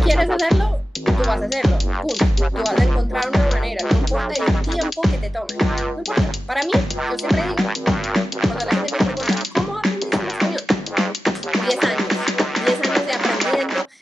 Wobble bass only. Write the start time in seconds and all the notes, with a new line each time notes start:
Already playing: B1
0.96 G#1
1.81 F#1
2.38 D#2
2.49 G#1
3.22 C#2
3.79 C#2
4.07 B1
4.36 F2
5.49 C#2
6.05 B1
6.90 C#2
7.31 G#1
7.76 G#1
8.32 G#1
8.61 F#1
8.89 B1
10.02 G#1
10.87 F#1
11.43 D#2
11.55 G#1
11.84 C#2
12.28 C#2
12.85 C#2
13.13 B1
13.41 F2